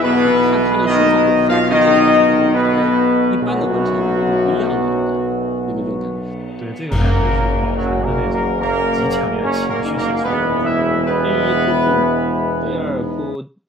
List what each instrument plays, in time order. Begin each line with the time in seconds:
0.03 tuba B1, trombone section B2, french horn section B3, trumpet section B4
0.86 trombone section D#3, french horn section D#4, trumpet section D#5
1.48 trombone section F3, french horn section F4, trumpet section F5
1.70 trombone section D#3, french horn section D#4, trumpet section D#5
2.54 trombone section B2, french horn section B3, trumpet section B4
3.42 tuba B1, trombone section F#2, french horn section F#3, trumpet section F#4
6.91 tuba F#1, timpani F#2, french horn section F#3 C#4, trombone section A#3, trumpet section A#4, concert bass drum, crash
7.77 trombone section F#3, french horn section F#3 C#4, trumpet section F#4
8.04 trombone section A#3, trumpet section A#4
8.32 trombone section A#3, trumpet section A#4
8.60 french horn section F#3 C#4, trombone section A#3, trumpet section A#4
9.42 french horn section F#3 C#4, trombone section C#4, trumpet section C#5
9.70 trombone section A#3, trumpet section A#4
9.85 french horn section D#4
9.97 trombone section A#3, trumpet section A#4
10.24 tuba E1, french horn section G#3 E4, trombone section B3, trumpet section B4
10.65 trombone section E4, trumpet section E5
11.07 french horn section G#3 E4, trombone section B3, trumpet section B4
12.71 french horn section D#4